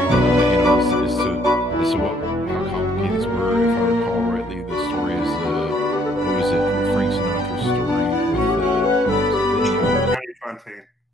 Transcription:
Already playing: C#4 C#5
0.10 B1 B2 F#3 B3 D4 B4 D6
0.37 F#3 B4 D6
0.64 F#3 D4 F#4 B4 B5 D6
0.90 B1 F#3 B4 D6
1.18 F#3 B4 D6
1.44 F#3 D4 F#4 B4 B5 D6
1.71 E1 E2 E3 E4
1.97 D2 D3 D4
2.21 E1 E2 E3 E4
2.46 F#1 F#2 F#3 F#4
2.59 G2 G3 G4
2.72 F#1 F#2 F#3 F#4
2.96 G1 G2 G3 G4
3.09 A2 A3 A4
3.21 A#1 A#2 A#3 A#4
4.70 D2 D3 B3 D4 F#4 D5 B5
4.94 B3 D4 B4 F#5
5.19 D4 E4 D5 B5
5.44 B3 F#4 B4 F#5
5.56 G4
5.68 D4 F#4 D5 B5
5.92 B3 G4 B4 F#5
6.05 A4
6.16 G1 G2 D4 B4 D5 B5
6.40 B3 B4 G5
6.65 D4 D5 B5
6.89 B3 B4 G5
7.14 D4 D5 B5
7.38 B3 B4 G5
7.61 B1 B2 B3 D4 F#4 D5 F#5
7.86 B3 D4 D5 F#5
8.10 B3 E4 D5 F#5
8.35 A1 A2 A3 C#4 F#4 C#5 F#5
8.49 G4
8.59 C#4 F#4 C#5 F#5
8.84 C#4 B4 C#5 F#5
9.09 G1 G2 G3 B3 A4 D5 B5
9.32 B3 G4 D5 B5
9.58 B3 A4 D5 B5
9.81 E1 E2 B3 B4 G5 B5
9.95 C#5
10.05 B3 B4 G5 B5

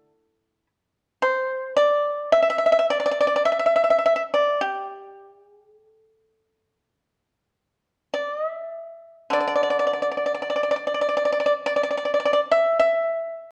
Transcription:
Already playing: D3 E4 A4
1.22 C5
1.76 D5
2.32 E5
2.42 E5
2.50 E5
2.58 E5
2.66 E5
2.72 E5
2.79 E5
2.90 D5
3.00 D5
3.06 D5
3.11 D5
3.20 D5
3.27 D5
3.36 D5
3.45 E5
3.52 E5
3.59 E5
3.66 E5
3.76 E5
3.84 E5
3.90 E5
3.99 E5
4.06 E5
4.16 E5
4.34 D5
4.61 G4
5.35 G#4
5.81 A4
8.14 D5
8.35 D#5
8.48 E5
9.30 D3 D5
9.41 D5
9.48 D5
9.56 D5
9.63 D5
9.70 D5
9.79 D5
9.87 D5
9.93 D5
10.02 D5
10.11 D5
10.17 D5
10.26 D5
10.34 D5
10.42 D5
10.50 D5
10.56 D5
10.63 D5
10.71 D5
10.76 D5
10.87 D5
10.94 D5
11.01 D5
11.09 D5
11.17 D5
11.25 D5
11.33 D5
11.40 D5
11.46 D5
11.66 D5
11.76 D5
11.83 D5
11.91 D5
11.97 D5
12.05 D5
12.14 D5
12.20 D5
12.25 D5
12.33 D5
12.51 E5
12.80 E5

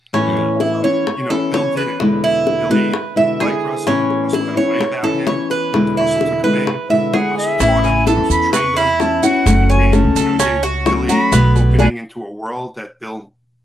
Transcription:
0.13 A2 E3 B3 C#4 E4, high bongo
0.37 high bongo
0.60 E4, high bongo
0.83 E3 B3 C#4 E4 C#5
1.07 muted nylon-string guitar stroke, high bongo
1.30 E3 B3 C#4 E4 A4, high bongo
1.53 E3 B3 C#4 E4 C#5, high bongo, low bongo
1.77 B4, high bongo
2.00 E2 B2 D3 G#3 B3 E4, high bongo
2.24 E4, high bongo
2.47 high bongo
2.69 B2 D3 G#3 B3 E4 B4
2.93 muted nylon-string guitar stroke, high bongo
3.16 B2 D3 G#3 B3 E4 E5, high bongo
3.40 D3 G#3 B3 E4 G#4, high bongo, low bongo
3.86 A2 E3 B3 C#4 E4, high bongo
4.10 high bongo
4.33 E4, high bongo
4.56 E3 B3 C#4 E4 C#5
4.80 muted nylon-string guitar stroke, high bongo
5.03 E3 B3 C#4 E4 A4, high bongo
5.26 E3 B3 C#4 E4 C#5, high bongo, low bongo
5.50 B4, high bongo
5.73 E2 B2 D3 G#3 B3 E4, high bongo
5.97 E4, high bongo
6.21 high bongo
6.43 B2 D3 G#3 B3 E4 B4
6.67 muted nylon-string guitar stroke, high bongo
6.90 B2 D3 G#3 B3 E4 E5, high bongo
7.13 D3 G#3 B3 E4 G#4 F#5, high bongo, low bongo
7.38 E5
7.59 A1 E3 B3 C#4 E4, high bongo, maracas
7.84 G#5, high bongo, maracas
8.06 E3 B3 C#4 E4 A4 A5, high bongo, maracas
8.18 E2
8.29 E2 B5, maracas
8.53 B4 C#6, muted nylon-string guitar stroke, high bongo, maracas
8.76 E4 B5, high bongo, maracas
9.00 E3 B3 C#4 E4 A5, high bongo, low bongo, maracas
9.23 B3 C#4 E4 F#4 F#5, high bongo, maracas
9.46 F#1 C#3 F#3 A3 C#4 F#4, high bongo, maracas
9.70 C#5 G#5, high bongo, maracas
9.92 C#3 F#3 A3 C#4 F#4 A5, high bongo, maracas
10.04 C#2
10.15 C#2 A4, maracas
10.39 C#4, muted nylon-string guitar stroke, high bongo, maracas
10.63 F#4, high bongo, maracas
10.85 F#3 A3 C#4 F#4 C#6, high bongo, low bongo, maracas
11.09 F#3 A3 C#4 F#4 B5, maracas
11.32 B1 B2 D3 A3 B3 F#4, high bongo, maracas
11.55 high bongo, maracas
11.78 B2 D3 A3 B3 D4 F#4 G#5, high bongo, maracas

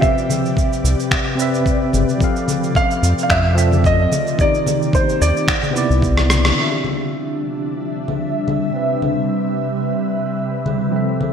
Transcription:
Already playing: G4 D5
0.00 C3 C4 B4 E5, kick, cabasa
0.05 E5
0.18 cabasa
0.30 low conga, cabasa
0.46 cabasa
0.57 kick, cabasa
0.73 cabasa
0.84 C2, cabasa
1.00 cabasa
1.11 finger snap, kick, cabasa
1.35 C3 C4, cabasa
1.40 B4 E5
1.54 cabasa
1.66 kick, cabasa
1.93 G1, low conga, cabasa
2.09 cabasa
2.17 F3 A3 C4 F4, kick
2.21 A4 F5, cabasa
2.36 cabasa
2.48 low conga, cabasa
2.63 cabasa
2.75 F5, kick, cabasa
2.91 cabasa
3.03 F2, cabasa
3.18 cabasa
3.23 F5
3.30 F2 E5, finger snap, kick, cabasa
3.55 F3 C4 A4 E5, cabasa
3.72 low conga, cabasa
3.84 D#5, kick, cabasa
4.10 A#3 D#4 G4, low conga, cabasa
4.27 cabasa
4.36 D#3 C4, kick, cabasa
4.40 D#4 G4 D5
4.54 cabasa
4.66 low conga, cabasa
4.82 cabasa
4.93 C5, kick, cabasa
5.09 cabasa
5.21 D#2 D5, cabasa
5.37 cabasa
5.47 B3 D4 E4, finger snap, kick, cabasa
5.63 low conga, cabasa
5.71 C3 B3
5.75 E4 D5, cabasa
5.90 C2, cabasa
6.02 kick, cabasa
6.17 cross-stick, cabasa
6.30 cross-stick, low conga, cabasa
6.45 cross-stick, cabasa
6.54 C3 D3 F3 G3 C4 D4 F4 E5
6.58 G4 E5
6.84 low conga
8.08 low conga
8.48 low conga
8.71 C3 C4 B4
8.76 B4 E5
9.02 low conga
10.66 low conga
10.90 F3 C4 E4 A4
10.94 A4 E5
11.21 low conga

